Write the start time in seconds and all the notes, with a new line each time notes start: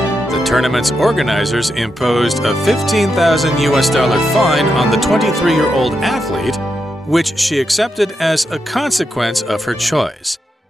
Already playing: B1 B2 G3 D4 G4 D5
0.05 D4 D5 D6
0.28 C2 C3 E3 C4 E4 A4 C5 C6
0.49 B3 B4 B5
0.71 D2 D3 F#3 A3 D4 F#4 A4 A5
1.16 E3
1.37 D3
1.58 E3
1.80 F#3
2.00 G1 G2 D3 G3 B3 D4 G4 B4 B5
2.22 C4 C5 C6
2.43 D4 D5 D6
2.64 E4 E5 E6
2.84 D4 D5 D6
3.06 B3 B4 B5
3.27 C2 C3 E3 C4 E4 A4 C5 C6
3.49 D4 D5 D6
3.71 E4 E5 E6
3.92 F#4 F#5 F#6
4.14 E4 E5 E6
4.35 C4 C5 C6
4.56 C#2 C#3 G3 E4 G4 A#4 G5
4.78 A3 A4 A5
4.98 D2 D3 G3 B3 D4 B4 B5
5.20 C4 C5 C6
5.31 D4 D5 D6
5.41 D2 D3 F#3 B3 D4 B4 C5 B5
5.45 B4
5.75 A3 A4 A5
5.86 G1 G2 G3 A3 D4 A4 B4 A5
6.30 G3 D4 G4 B4 G5
7.18 G1 G2 G4 A#4 G5
7.40 C5
7.61 D5
7.82 D#5
8.03 A#2 D5 G5
8.25 A#4
8.45 A1 A2 F#4 A4 F#5
8.67 G4
8.87 F#4 F#5
9.08 A4
9.18 C5
9.31 A4 A5
9.53 C6
9.72 A#1 A#2 F4 D5
9.95 D#5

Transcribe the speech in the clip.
The tournament's organizers imposed a 15,000 US dollar fine on the 23 year old athlete which she accepted as a consequence of her choice.